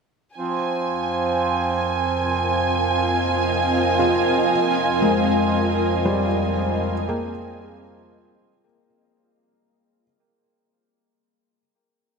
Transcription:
0.35 F2 F3 C4 G#5
0.48 A#4
0.65 F4
1.63 D#5
1.76 F5
3.99 F4
4.51 F2
5.02 G#3 A#4
6.05 G3 C5
7.09 A#3 G#4 G5

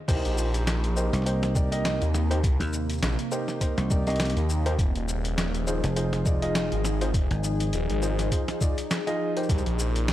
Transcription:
0.08 C2 C3 A#3 D#4 G4 A#4 C5, kick, closed hi-hat, crash, shaker
0.25 A#1, closed hi-hat, shaker
0.38 shaker
0.54 closed hi-hat, shaker
0.67 snare, closed hi-hat, shaker
0.84 closed hi-hat, shaker
0.96 D#4 G4 A#4 C5, shaker
1.13 C2, snare, closed hi-hat, shaker
1.16 snare
1.22 D#4 G4 A#4 C5, snare
1.26 closed hi-hat, shaker
1.43 snare, closed hi-hat, shaker
1.55 D#4 G4 A#4 D5, kick, shaker
1.72 D#4 G4 A#4 D#5, closed hi-hat, shaker
1.85 snare, closed hi-hat, shaker
2.02 D#2, closed hi-hat, shaker
2.15 snare, shaker
2.31 D#4 G4 A#4 C5, closed hi-hat, shaker
2.44 C2, kick, closed hi-hat, shaker
2.60 D#2, closed hi-hat, shaker
2.63 shaker
2.67 shaker
2.69 shaker
2.71 shaker
2.73 shaker
2.90 closed hi-hat, shaker
2.93 shaker
2.98 shaker
3.02 A#1, snare, closed hi-hat, shaker
3.12 shaker
3.19 closed hi-hat, shaker
3.32 D#4 G4 A#4 C5, shaker
3.48 snare, shaker
3.61 D#4 G4 A#4 C5, kick, closed hi-hat, shaker
3.78 C2, snare, closed hi-hat, shaker
3.90 D#4 G4 A#4 D5, kick, shaker
4.07 C2 D#4 G4 A#4 D#5, closed hi-hat, shaker
4.10 closed hi-hat
4.16 snare, closed hi-hat
4.20 closed hi-hat, shaker
4.25 closed hi-hat
4.30 closed hi-hat
4.36 D#2, closed hi-hat, shaker
4.49 shaker
4.66 D#4 G4 A#4 C5, closed hi-hat
4.79 F1 F3 G#4, kick, closed hi-hat, shaker
4.95 D#1, closed hi-hat, shaker
5.08 shaker
5.25 closed hi-hat, shaker
5.38 snare, closed hi-hat, shaker
5.54 closed hi-hat, shaker
5.67 D#4 F4 G#4 C5, shaker
5.84 F1, snare, closed hi-hat, shaker
5.96 D#4 F4 G#4 C5, closed hi-hat, shaker
6.13 snare, closed hi-hat, shaker
6.26 D#4 F4 G#4 D5, kick, shaker
6.42 D#4 F4 G#4 D#5, closed hi-hat
6.55 snare, closed hi-hat, shaker
6.72 G#1, closed hi-hat
6.85 snare, shaker
7.01 D#4 F4 G#4 C5, closed hi-hat, shaker
7.14 F1, kick, closed hi-hat, shaker
7.31 G#1, closed hi-hat
7.44 shaker
7.60 closed hi-hat, shaker
7.73 D#1, closed hi-hat, shaker
7.90 G#1, closed hi-hat
8.02 D#4 F4 G#4 C5, shaker
8.19 snare, closed hi-hat, shaker
8.32 D#4 F4 G#4 C5, kick, closed hi-hat, shaker
8.48 snare, closed hi-hat, shaker
8.61 D#4 F4 G#4 D5, kick, shaker
8.78 closed hi-hat, shaker
8.91 snare, closed hi-hat, shaker
9.07 D#4 F4 G#4 D#5, closed hi-hat, shaker
9.37 D#4 G4 A#4 C5, closed hi-hat, shaker
9.43 shaker
9.49 C2 C3 A#3, kick, closed hi-hat, shaker
9.58 shaker
9.66 A#1, closed hi-hat
9.79 shaker
9.96 closed hi-hat, shaker
10.08 snare, closed hi-hat, shaker

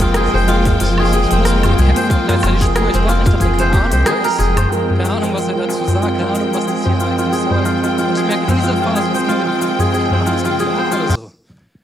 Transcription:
Already playing: F1 F3 G#3 A#3 C4 G#4 A#4 G5
0.00 F4, kick, open hi-hat, darbuka ka, darbuka tek, cabasa
0.14 G#4, cross-stick, open hi-hat, cabasa
0.33 F1 C5
0.48 F4, darbuka ka, darbuka tek, cabasa
0.65 F4, kick, open hi-hat, darbuka dum, cabasa
0.80 F1 F4, open hi-hat, cabasa
0.98 G#4, low woodblock
1.13 G#4, cabasa
1.31 F1 C4, open hi-hat, cabasa
1.45 F4, cross-stick, open hi-hat, cabasa
1.63 F4, open hi-hat, darbuka dum, low woodblock
1.78 C2 G#4, cabasa
1.96 C5, open hi-hat, cabasa
2.10 F4, kick, open hi-hat, cabasa
2.29 F4, cross-stick, open hi-hat, darbuka dum
2.43 F1 F4, darbuka tek, cabasa, low woodblock
2.60 G#4, kick, open hi-hat, darbuka ka, darbuka tek, cabasa
2.76 G#4, cross-stick, open hi-hat, cabasa
2.93 F1 C4, open hi-hat
3.07 F4, darbuka ka, darbuka tek, cabasa
3.26 F4, kick, open hi-hat, darbuka dum, cabasa
3.40 F1 G#4, kick, open hi-hat, cabasa
3.59 C5, open hi-hat
3.73 G4, kick, darbuka ka, cabasa
3.91 C2 C5, open hi-hat, cabasa
4.06 G#4, cross-stick, open hi-hat, cabasa
4.24 A#4, open hi-hat
4.38 F1 G#4, darbuka ka, cabasa
4.56 C5, open hi-hat, darbuka dum, cabasa, low woodblock
4.71 F3 G#3 C4 F4 A#4 G5, cabasa
4.90 G#4, darbuka dum
5.04 G#4, darbuka tek, cabasa
5.22 C4, darbuka ka, darbuka tek, cabasa
5.37 F4, cabasa
5.55 F4
5.69 G#4, darbuka ka, darbuka tek, cabasa
5.87 C5, darbuka dum, cabasa
6.02 F4, cabasa
6.20 F4
6.35 F4, cabasa
6.53 G#4, cabasa
6.67 G#4, cabasa
6.85 C4, darbuka dum
7.00 F4, cabasa
7.18 F4, cabasa
7.32 G#4, cabasa
7.50 C5, darbuka dum
7.65 F4, darbuka tek, cabasa
7.83 F4, darbuka ka, darbuka tek, cabasa
7.98 F4, cabasa
8.17 G#4
8.30 G#4, darbuka ka, darbuka tek, cabasa
8.48 C4, darbuka dum, cabasa
8.63 F4, cabasa
8.82 F4
8.95 G#4, darbuka ka, cabasa
9.14 C5, cabasa
9.28 F4, cabasa
9.46 F4
9.60 F4, darbuka ka, cabasa
9.79 G#4, darbuka dum, cabasa
9.94 G#4, cabasa
10.11 C4, darbuka dum
10.26 F4, darbuka tek, cabasa
10.44 F4, darbuka ka, darbuka tek, cabasa
10.60 G#4, cabasa
10.78 C5
10.91 F4, darbuka ka, darbuka tek, cabasa
11.09 F4, darbuka dum, cabasa

